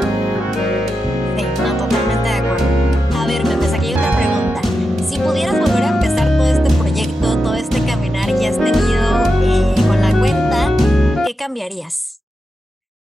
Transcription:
Already playing: grand piano F#3 A#3 C4 D#4, trumpet section F#4 A#4 C5 G#5
0.02 upright bass G#1, steel-string acoustic guitar G#2 F#3 A#3, saxophone section F#3 C4 D#4 G#4, ride
0.06 steel-string acoustic guitar C4
0.38 saxophone section D#3 A#3 C4 F#4
0.53 steel-string acoustic guitar G#2 F#3 A#3, saxophone section F#3 C4 D#4 A#4, hi-hat pedal, ride
0.57 steel-string acoustic guitar C4
0.88 saxophone section F#3 C4 D#4 G#4, ride
1.04 upright bass C2, steel-string acoustic guitar G#2 F#3
1.08 steel-string acoustic guitar A#3 C4
1.39 saxophone section F#3 C4 D#4 A#4, ride
1.56 steel-string acoustic guitar G#2 F#3 A#3, saxophone section D#3 A#3 C4 F#4, grand piano F#3 A#3 C4 D#4, hi-hat pedal, ride
1.60 steel-string acoustic guitar C4
1.90 saxophone section F3 A#3 C#4 G#4, trumpet section F4 A#4 C#5 G#5, snare, ride
2.07 upright bass A#1, steel-string acoustic guitar A#2 F3 G#3 C#4
2.43 saxophone section G#3 C#4 F4 A#4
2.58 upright bass C#2, steel-string acoustic guitar A#2 F3 G#3 C#4, grand piano G#3 C4 C#4 F4, hi-hat pedal, ride
2.93 saxophone section F3 A#3 C#4 G#4, ride
3.09 upright bass D#2, steel-string acoustic guitar D#3 G3 C#4, saxophone section F3 A#3 C#4 G4, snare
3.13 steel-string acoustic guitar F4
3.27 snare
3.44 grand piano G3 A#3 C#4 F4, snare
3.60 upright bass D#2, steel-string acoustic guitar D#3 G3, snare, hi-hat pedal
3.64 steel-string acoustic guitar C#4 F4
3.78 floor tom
3.95 trumpet section F#4 A#4 C5 G#5, floor tom
4.12 upright bass G#2, steel-string acoustic guitar G#2 F#3 A#3 C4, trombone section C3 G#3 A#3 F#4, grand piano F#3 G#3 A#3 C4 D#4, kick, crash
4.47 muted upright bass stroke
4.63 upright bass F2, steel-string acoustic guitar G#2 F#3 A#3 C4, snare, hi-hat pedal, ride
4.98 ride
5.15 upright bass F#2, steel-string acoustic guitar G#2 F#3 A#3 C4, tenor saxophone C4, ride
5.49 grand piano F#3 G#3 A#3 C4 F#4, tenor saxophone D#4, muted upright bass stroke
5.66 upright bass G#2, steel-string acoustic guitar G#2 F#3 A#3 C4, tenor saxophone F4, snare, hi-hat pedal, ride
6.01 tenor saxophone D#4, kick, ride
6.18 upright bass C#2, steel-string acoustic guitar C#3 F3 B3 D#4, trombone section C#3 F3 B3 D#4, ride
6.53 grand piano F3 G#3 B3 C#4 D#4
6.68 upright bass D#2, steel-string acoustic guitar C#3 F3 B3 D#4, snare, hi-hat pedal, ride
7.04 ride
7.20 upright bass B1, steel-string acoustic guitar C#3 F3 B3 D#4, grand piano F3 G#3 B3 C#4 D#4
7.54 muted upright bass stroke
7.71 upright bass A#1, steel-string acoustic guitar C#3 F3 B3, snare, hi-hat pedal, ride
7.75 steel-string acoustic guitar D#4
8.23 upright bass G#1, steel-string acoustic guitar G#2 F#3 A#3 C4, trombone section C3 G#3 A#3 F#4, tenor saxophone C4, ride
8.57 grand piano F#3 G#3 A#3 C4 D#4, tenor saxophone D#4, muted upright bass stroke
8.74 upright bass F1, steel-string acoustic guitar G#2 F#3 A#3 C4, snare, hi-hat pedal, ride
8.80 tenor saxophone G#4
9.09 grand piano F#3 G#3 A#3 C4 D#4, tenor saxophone F4
9.25 upright bass F#1, steel-string acoustic guitar G#2 F#3 A#3 C4, ride
9.30 tenor saxophone F#4
9.63 tenor saxophone A#3
9.76 upright bass G#1, steel-string acoustic guitar G#2 F#3 A#3 C4, snare, hi-hat pedal, ride
9.80 tenor saxophone D#4
10.11 tenor saxophone F#4, ride
10.27 upright bass D#2, trombone section C#3 F#3 D#4, steel-string acoustic guitar D#3 A#3 C#4 F#4, tenor saxophone F4, ride
10.45 upright bass C#2
10.62 upright bass A#1, tenor saxophone F#4
10.78 upright bass C#2, steel-string acoustic guitar D#3 A#3 C#4 F#4, snare, hi-hat pedal, ride
10.84 tenor saxophone G#4
11.16 tenor saxophone F4

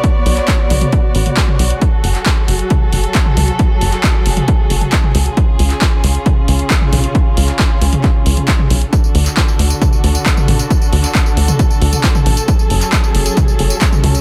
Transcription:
Already playing: string section B3 F#4 C#5 D5
0.04 kick, closed hi-hat
0.26 analog synth bass B1, open hi-hat
0.37 clap, closed hi-hat
0.48 kick, clap, closed hi-hat
0.70 analog synth bass B1, open hi-hat, mid tom
0.81 closed hi-hat, mid tom
0.92 kick, closed hi-hat
1.15 analog synth bass A1, open hi-hat
1.26 closed hi-hat, mid tom
1.37 kick, clap, closed hi-hat
1.48 mid tom
1.59 analog synth bass B1, open hi-hat
1.70 closed hi-hat
1.81 string section F#3 G#4 A4, kick, closed hi-hat
2.04 analog synth bass F#1, open hi-hat
2.15 clap, closed hi-hat
2.26 kick, clap, closed hi-hat
2.48 analog synth bass F#1, open hi-hat
2.59 closed hi-hat
2.70 kick, closed hi-hat, mid tom
2.92 analog synth bass F#1, open hi-hat
3.04 closed hi-hat
3.15 kick, clap, closed hi-hat
3.26 mid tom
3.37 analog synth bass C#2, open hi-hat, mid tom
3.48 closed hi-hat
3.59 kick, closed hi-hat
3.81 analog synth bass F#1, open hi-hat
3.92 clap, closed hi-hat
4.04 kick, clap, closed hi-hat
4.26 analog synth bass F#1, open hi-hat
4.37 closed hi-hat, mid tom
4.48 kick, closed hi-hat
4.70 analog synth bass F#1, open hi-hat
4.81 closed hi-hat, mid tom
4.92 kick, clap, closed hi-hat
5.04 mid tom
5.15 analog synth bass C#2, open hi-hat
5.26 closed hi-hat
5.37 string section C#3 C#4 F4, kick, closed hi-hat
5.59 analog synth bass C#2, open hi-hat
5.70 clap, closed hi-hat
5.82 kick, clap, closed hi-hat
6.04 analog synth bass C#2, open hi-hat
6.15 closed hi-hat
6.26 kick, closed hi-hat, mid tom
6.48 analog synth bass C#2, open hi-hat
6.59 closed hi-hat
6.70 kick, clap, closed hi-hat
6.81 mid tom
6.93 analog synth bass B1, open hi-hat, mid tom
7.04 closed hi-hat
7.15 kick, closed hi-hat
7.37 analog synth bass C#2, open hi-hat
7.48 clap, closed hi-hat
7.59 kick, clap, closed hi-hat
7.81 analog synth bass C#2, open hi-hat
7.93 closed hi-hat, mid tom
8.04 kick, clap, closed hi-hat
8.26 analog synth bass C#2, open hi-hat
8.37 closed hi-hat, mid tom
8.48 kick, clap, closed hi-hat
8.59 mid tom
8.70 analog synth bass B1, open hi-hat
8.81 closed hi-hat
8.93 string section D3 D4 F#4 A4, kick, closed hi-hat, tambourine
9.04 tambourine
9.15 analog synth bass D2, open hi-hat
9.26 clap, closed hi-hat, tambourine
9.37 kick, clap, closed hi-hat, tambourine
9.48 tambourine
9.59 analog synth bass D2, open hi-hat
9.70 closed hi-hat, tambourine
9.82 kick, closed hi-hat, mid tom, tambourine
9.93 tambourine
10.04 analog synth bass D2, open hi-hat
10.15 closed hi-hat, tambourine
10.26 kick, clap, closed hi-hat, tambourine
10.37 mid tom, tambourine
10.48 analog synth bass A1, open hi-hat, mid tom
10.59 closed hi-hat, tambourine
10.70 kick, closed hi-hat, tambourine
10.82 tambourine
10.93 analog synth bass D2, open hi-hat
11.04 clap, closed hi-hat, tambourine
11.15 kick, clap, closed hi-hat, tambourine
11.26 tambourine
11.37 analog synth bass D2, open hi-hat
11.48 closed hi-hat, mid tom, tambourine
11.59 kick, closed hi-hat, tambourine
11.70 tambourine
11.81 analog synth bass D2, open hi-hat
11.93 closed hi-hat, mid tom, tambourine
12.04 kick, clap, closed hi-hat, tambourine
12.15 mid tom, tambourine
12.26 analog synth bass A1, open hi-hat
12.37 closed hi-hat, tambourine
12.48 string section F#3 C#4 G#4, kick, closed hi-hat, tambourine
12.59 tambourine
12.70 analog synth bass F#1, open hi-hat
12.81 clap, closed hi-hat, tambourine
12.92 kick, clap, closed hi-hat, tambourine
13.04 tambourine
13.15 analog synth bass F#1, open hi-hat
13.26 closed hi-hat, tambourine
13.37 kick, closed hi-hat, mid tom, tambourine
13.48 tambourine
13.59 analog synth bass F#1, open hi-hat
13.70 closed hi-hat, tambourine
13.81 kick, clap, closed hi-hat, tambourine
13.92 mid tom, tambourine
14.04 analog synth bass C#2, open hi-hat, mid tom
14.15 closed hi-hat, tambourine

